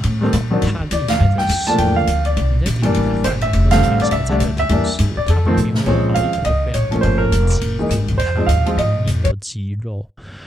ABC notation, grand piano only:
X:1
M:4/4
L:1/8
Q:"Swing" 1/4=206
K:F
V:1 name="Grand piano"
z6 d f- | f g2 a g f2 d- | d z4 z c e- | e f2 d e3 e- |
e2 z d A3 z | [K:Bbm] d2 f2 e2 d2 | c B6 z | c2 f2 e2 z d |]
V:2 name="Grand piano"
z [_E,G,A,C] z [E,^F,CD] z4 | z3 [F,A,B,D]3 z2 | z3 [E,G,B,D]3 z2 | z [D,G,A,C]3 z [D,G,A,D] z2 |
[E,G,B,D] z4 [_E,F,A,C] z2 | [K:Bbm] [D,F,A,C]3 z4 [F,=A,B,D]- | [F,=A,B,D]2 z3 [_F,_A,B,E] z2 | z [F,A,CE] z [F,A,CF] z4 |]